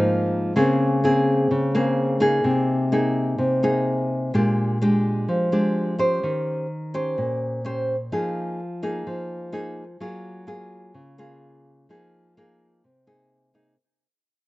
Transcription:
0.00 0.53 G#2 medium
0.00 0.52 F3 medium
0.00 0.53 A#3 medium
0.00 0.53 D#4 medium
0.56 1.48 C#3 medium
0.56 0.99 A#3 medium
0.56 0.99 C4 medium
0.56 1.00 G#4 medium
1.04 1.70 A#3 medium
1.04 1.71 C4 medium
1.04 1.71 G#4 medium
1.51 2.43 C#3 medium
1.75 2.18 A#3 medium
1.75 2.18 C4 medium
1.75 2.18 G#4 medium
2.20 2.88 A#3 medium
2.20 2.88 D#4 medium
2.20 2.88 G#4 medium
2.44 3.36 C3 medium
2.92 3.59 A#3 medium
2.92 3.59 D#4 medium
2.92 3.59 G#4 medium
3.38 4.31 C3 medium
3.63 4.30 A#3 soft
3.63 4.30 D#4 medium
3.63 4.30 G#4 medium
4.34 5.26 A#2 medium
4.34 4.77 G#3 medium
4.34 4.77 D4 medium
4.34 4.77 G4 medium
4.82 5.48 G#3 medium
4.82 5.48 D4 medium
4.82 5.49 G4 medium
5.28 6.20 F3 medium
5.52 5.95 G#3 medium
5.52 5.95 D4 medium
5.52 5.96 G4 medium
5.98 6.66 C#4 medium
5.98 6.66 G4 medium
5.98 6.66 C5 medium
6.23 7.15 D#3 medium
6.94 7.61 C#4 medium
6.94 7.61 G4 medium
6.94 7.61 C5 medium
7.18 8.09 A#2 medium
7.65 7.95 C#4 medium
7.65 7.95 G4 soft
7.65 7.95 C5 medium
8.12 9.04 F3 medium
8.12 8.59 A#3 soft
8.12 8.59 D#4 medium
8.12 8.59 G#4 medium
8.83 9.49 A#3 medium
8.83 9.50 D#4 medium
8.83 9.50 G#4 medium
9.07 9.98 F3 medium
9.52 9.83 A#3 medium
9.52 9.83 D#4 medium
9.52 9.83 G#4 medium
10.00 10.92 F#3 medium
10.00 10.44 A#3 medium
10.00 10.44 F4 medium
10.00 10.44 G#4 medium
10.47 11.14 A#3 medium
10.47 11.14 F4 medium
10.47 11.15 G#4 medium
10.94 11.86 C#3 medium
11.18 11.85 A#3 medium
11.18 11.85 F4 medium
11.18 11.86 G#4 medium
11.89 12.81 F3 medium
11.89 12.33 A#3 medium
11.89 12.33 D#4 medium
11.89 12.33 G#4 medium
12.37 12.84 A#3 medium
12.37 12.83 D#4 medium
12.37 12.84 G#4 medium
12.84 13.76 C3 medium
13.07 13.50 A#3 soft
13.07 13.50 D#4 medium
13.07 13.51 G#4 medium
13.54 13.74 A#3 medium
13.54 13.74 D#4 medium
13.54 13.74 G#4 medium

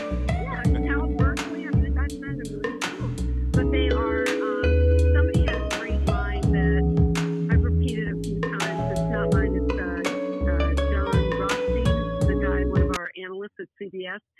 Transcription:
0.00 0.60 F#3 medium
0.00 0.61 A3 medium
0.00 0.61 B3 medium
0.00 0.62 D4 medium
0.00 0.62 A4 medium
0.00 0.13 D5 loud
0.10 0.25 B1 medium
0.29 0.59 A1 loud
0.29 1.23 F#5 loud
0.29 kick medium
0.29 closed hi-hat medium
0.63 1.10 B1 loud
0.63 3.49 F#3 medium
0.63 3.49 B3 medium
0.63 3.50 C#4 medium
0.63 3.51 D4 medium
0.63 kick loud
0.63 closed hi-hat medium
0.68 3.51 A4 medium
1.19 1.26 C#2 soft
1.19 kick loud
1.19 cross-stick medium
1.23 1.69 E5 loud
1.37 clap loud
1.37 closed hi-hat medium
1.73 2.03 C#2 loud
1.73 kick loud
2.09 2.16 F#1 soft
2.09 closed hi-hat medium
2.27 2.57 F#1 medium
2.45 closed hi-hat medium
2.64 cross-stick medium
2.81 clap loud
2.81 closed hi-hat medium
2.99 3.15 E1 medium
3.18 3.48 B1 medium
3.18 closed hi-hat medium
3.52 3.99 C#2 loud
3.52 3.60 D#3 medium
3.52 6.39 B3 medium
3.52 6.40 C#4 medium
3.52 6.40 D#4 medium
3.52 kick loud
3.52 closed hi-hat medium
3.57 6.42 E4 medium
3.57 6.41 G#4 medium
3.91 4.63 B4 medium
4.08 4.15 D#2 soft
4.26 clap loud
4.26 closed hi-hat medium
4.62 5.23 D#2 loud
4.62 5.43 B4 medium
4.99 closed hi-hat medium
5.34 5.65 B1 medium
5.34 kick medium
5.34 closed hi-hat medium
5.48 5.92 D#5 loud
5.53 cross-stick medium
5.71 clap loud
5.71 closed hi-hat medium
5.89 6.04 C#2 medium
6.07 6.37 B1 medium
6.07 7.48 F#5 loud
6.07 kick medium
6.07 closed hi-hat medium
6.42 6.88 C#2 loud
6.42 9.29 D#3 medium
6.42 9.27 E3 medium
6.42 9.28 B3 medium
6.42 9.29 C#4 medium
6.42 kick loud
6.42 closed hi-hat medium
6.47 8.22 G#4 medium
6.97 7.04 E2 soft
6.97 kick loud
7.15 clap loud
7.15 closed hi-hat medium
7.51 7.82 E2 medium
7.51 kick loud
7.88 7.95 G#1 soft
7.88 closed hi-hat medium
8.06 8.36 G#1 loud
8.24 closed hi-hat medium
8.43 cross-stick medium
8.60 8.77 E5 medium
8.60 8.77 G#5 medium
8.60 clap loud
8.60 closed hi-hat medium
8.78 8.93 E1 medium
8.78 9.13 C#5 medium
8.78 9.13 E5 medium
8.96 9.26 A1 medium
8.96 closed hi-hat medium
9.15 9.34 G#4 medium
9.15 9.49 B4 medium
9.30 9.77 B1 loud
9.30 12.16 F#3 medium
9.30 12.17 B3 medium
9.30 12.18 C#4 medium
9.30 12.18 D4 medium
9.30 kick loud
9.30 closed hi-hat medium
9.36 9.40 G#4 medium
9.42 12.22 A4 medium
9.70 9.80 B4 loud
9.86 9.94 C#2 soft
10.05 10.60 C#5 loud
10.05 clap loud
10.05 closed hi-hat medium
10.40 11.01 C#2 medium
10.60 10.65 D5 loud
10.77 11.05 C#5 loud
10.77 closed hi-hat medium
11.07 11.13 A#4 medium
11.13 11.43 A1 loud
11.13 11.49 B4 loud
11.13 kick medium
11.13 closed hi-hat medium
11.32 cross-stick medium
11.49 11.86 B4 medium
11.49 clap loud
11.49 closed hi-hat medium
11.67 11.82 B1 medium
11.85 12.15 A1 loud
11.85 12.96 C#5 loud
11.85 kick medium
11.85 closed hi-hat medium
12.19 12.67 B1 loud
12.19 12.96 F#3 medium
12.19 12.96 B3 medium
12.19 12.96 C#4 medium
12.19 12.96 D4 medium
12.19 kick loud
12.19 closed hi-hat medium
12.24 12.96 G#4 medium
12.75 12.83 D2 soft
12.75 kick loud
12.75 cross-stick medium

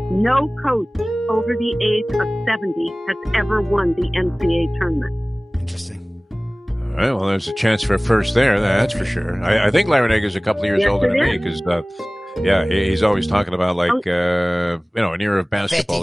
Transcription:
0.00 0.75 A#1 medium
0.00 0.50 A#2 medium
0.00 1.34 D4 soft
0.00 0.95 G#4 medium
0.95 1.58 F2 medium
0.95 1.65 A#2 medium
0.95 2.12 A#4 loud
1.35 2.16 D4 soft
1.72 1.88 A#1 medium
2.08 2.42 A#1 medium
2.08 2.79 A#2 medium
2.13 3.26 G#4 loud
2.87 4.02 F4 medium
3.25 3.88 A#1 medium
3.25 3.94 A#2 medium
3.25 4.39 G4 loud
3.65 6.65 D4 soft
4.02 4.33 A#1 medium
4.40 5.35 A#1 medium
4.40 5.09 A#2 medium
4.40 6.30 G#4 medium
5.54 6.17 F2 medium
5.54 6.24 A#2 medium
6.31 6.46 A#1 medium
6.31 8.58 F4 soft
6.68 6.99 A#1 medium
6.68 7.38 A#2 medium
7.47 9.72 G#4 medium
7.82 8.45 A#1 medium
7.82 8.51 A#2 medium
8.20 10.46 D4 medium
8.57 8.89 A#1 medium
8.57 10.85 D5 medium
8.95 9.89 A#1 medium
8.95 9.65 A#2 medium
9.73 11.20 G#4 medium
10.09 10.72 F2 medium
10.09 10.79 A#2 medium
10.48 11.20 D4 medium
10.85 11.02 A#1 medium
10.85 11.20 D5 medium
11.23 11.56 D#2 medium
11.23 11.92 D#3 medium
11.23 11.44 F#4 medium
11.44 12.76 G4 medium
11.99 12.36 C5 loud
12.36 13.00 D#2 loud
12.36 13.06 D#3 medium
12.36 13.43 A#4 medium
13.12 13.43 D#2 loud
13.12 13.43 G4 soft

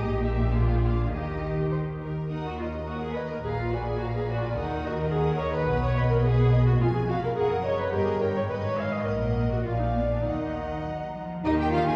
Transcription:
0.00 1.11 A#1 medium
0.00 1.12 A#2 medium
0.00 0.50 D#4 soft
0.00 0.51 G4 soft
0.00 0.52 G4 soft
0.00 0.22 D#5 medium
0.23 0.51 E5 medium
0.51 1.11 D4 soft
0.51 1.10 F4 soft
0.51 1.11 G#4 soft
0.51 0.60 F5 soft
0.58 0.67 G5 soft
0.69 0.77 F5 soft
0.75 0.84 G5 soft
0.84 1.02 F5 medium
1.04 1.11 F5 soft
1.10 2.08 D#2 soft
1.10 2.08 D#3 soft
1.10 2.09 D#4 soft
1.10 2.09 G4 soft
1.10 1.65 G4 soft
1.10 1.71 D#5 medium
1.71 1.79 C5 soft
2.02 2.30 A#4 soft
2.29 3.40 D#2 soft
2.29 2.43 D#4 medium
2.29 2.57 A#4 soft
2.29 2.57 F#5 soft
2.29 2.56 D#6 soft
2.45 2.59 F#4 soft
2.58 2.66 F4 soft
2.58 2.89 D#5 soft
2.58 2.87 A#5 soft
2.87 3.01 F#4 soft
2.87 3.17 A#4 soft
2.87 3.17 F#5 soft
2.87 3.16 D#6 soft
3.02 3.16 G#4 soft
3.15 3.30 B4 medium
3.15 3.44 D#5 soft
3.15 3.42 A#5 soft
3.30 3.36 A#4 soft
3.43 4.55 A#1 soft
3.43 4.55 A#2 soft
3.43 3.50 G#4 medium
3.43 3.70 B4 soft
3.43 3.70 F5 soft
3.43 3.70 A#5 soft
3.58 3.72 F4 soft
3.70 3.87 F#4 medium
3.70 4.01 D5 soft
3.70 4.01 G#5 soft
3.70 4.00 B5 soft
3.87 4.01 G#4 medium
3.99 4.05 F#4 medium
3.99 4.28 B4 soft
3.99 4.28 F5 soft
3.99 4.29 A#5 soft
4.15 4.29 G#4 medium
4.27 4.42 F#4 medium
4.27 4.57 D5 soft
4.27 4.58 G#5 soft
4.27 4.57 B5 soft
4.44 4.58 F4 medium
4.57 5.69 D#2 soft
4.57 5.69 D#3 soft
4.57 4.86 D#4 medium
4.57 4.83 A#4 soft
4.57 4.83 F#5 soft
4.57 4.83 D#6 soft
4.85 5.00 F#4 medium
4.85 5.13 D#5 soft
4.85 5.13 A#5 soft
5.00 5.14 A#4 medium
5.11 5.27 G#4 medium
5.11 5.40 A#4 soft
5.11 5.40 F#5 soft
5.11 5.41 D#6 soft
5.27 5.41 A#4 medium
5.39 5.55 C#5 medium
5.39 5.68 D#5 soft
5.39 5.68 A#5 soft
5.56 5.83 B4 medium
5.67 6.79 B1 medium
5.67 6.79 B2 medium
5.67 5.94 B4 soft
5.67 5.94 F#5 soft
5.67 5.94 D#6 soft
5.84 5.97 C#5 medium
5.96 6.11 B4 medium
5.96 6.24 D#5 soft
5.96 6.24 B5 soft
6.11 6.17 A#4 medium
6.23 6.66 G#4 medium
6.23 6.53 B4 soft
6.23 6.53 F#5 soft
6.23 6.52 D#6 soft
6.52 6.81 D#5 soft
6.52 6.81 B5 soft
6.67 6.73 F#4 medium
6.80 7.37 F1 medium
6.80 7.37 F2 medium
6.80 6.86 F4 medium
6.80 7.06 G#5 soft
6.80 7.07 G#5 soft
6.95 7.00 G#4 medium
7.08 7.14 F#4 medium
7.08 7.37 F5 soft
7.08 7.37 B5 soft
7.24 7.29 A#4 medium
7.35 7.92 F#1 medium
7.35 7.92 F#2 medium
7.35 7.50 G#4 medium
7.35 7.62 A#4 soft
7.35 7.62 F#5 soft
7.35 7.63 D#6 soft
7.51 7.65 A#4 medium
7.64 7.79 C#5 medium
7.64 7.92 D#5 soft
7.64 7.93 A#5 soft
7.79 7.93 B4 medium
7.92 8.50 G1 soft
7.92 8.50 G2 medium
7.92 8.07 G4 medium
7.92 8.19 A#4 soft
7.92 8.20 D#5 soft
7.92 8.20 G5 soft
8.06 8.21 G#4 medium
8.20 8.26 A#4 medium
8.20 8.51 C#5 soft
8.20 8.50 G5 soft
8.20 8.50 A#5 soft
8.36 8.42 C#5 medium
8.50 9.08 G#1 soft
8.50 9.08 G#2 soft
8.50 8.56 B4 medium
8.50 8.77 B4 soft
8.50 8.77 D#5 soft
8.50 8.77 B5 soft
8.65 8.79 C#5 medium
8.78 9.07 B4 soft
8.78 9.06 D#5 soft
8.78 8.94 F5 medium
8.78 9.07 G#5 soft
8.93 9.08 D#5 medium
9.07 9.62 A#1 soft
9.07 9.62 A#2 soft
9.07 9.51 A#4 medium
9.07 9.61 D#5 soft
9.07 9.61 F#5 soft
9.52 9.66 F#4 soft
9.65 10.24 A#1 soft
9.65 10.24 A#2 soft
9.65 9.71 F4 medium
9.65 10.25 D5 soft
9.65 10.25 F5 soft
9.65 10.25 G#5 soft
9.80 9.86 D#4 soft
9.96 10.02 B3 soft
10.11 10.25 D4 soft
10.25 11.25 D#2 soft
10.25 10.79 D#3 soft
10.25 10.85 D#4 soft
10.25 11.25 D#5 soft
10.25 11.25 F#5 soft
10.25 11.24 A#5 soft
10.85 11.13 F#3 soft
11.16 11.44 F3 soft
11.44 11.96 D#2 medium
11.44 11.96 D#3 medium
11.44 11.58 D#4 medium
11.44 11.53 D#4 medium
11.44 11.54 G4 medium
11.44 11.51 D#5 medium
11.59 11.73 G4 medium
11.59 11.73 G5 medium
11.71 11.83 D#4 medium
11.71 11.86 F4 medium
11.71 11.82 G4 medium
11.71 11.87 F5 medium
11.88 11.96 G#4 medium
11.88 11.94 G#5 medium

